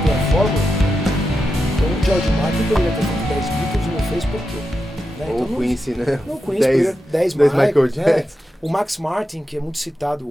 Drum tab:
CC |----------------|x---------------|----------------|x---------------|
HH |o---o---o---o---|----o---o---o---|o---o---o---o---|----o---o---o---|
SD |---o----o-------|---o----o-------|---o----o-------|--------o-------|
BD |o-o---o-------o-|o-o---o-------o-|o-o---o-------o-|o-o---o-------o-|

CC |----------------|
HH |o---o---o---o---|
SD |---o----o-------|
BD |o-o---o-------o-|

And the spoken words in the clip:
tem a fórmula. Então o George Martin poderia ter feito 10 Beatles e não fez por quê? Né? Ou então, Quincy, não, né? Não, Quincy, 10, 10 Michael, né? O Max Martin, que é muito citado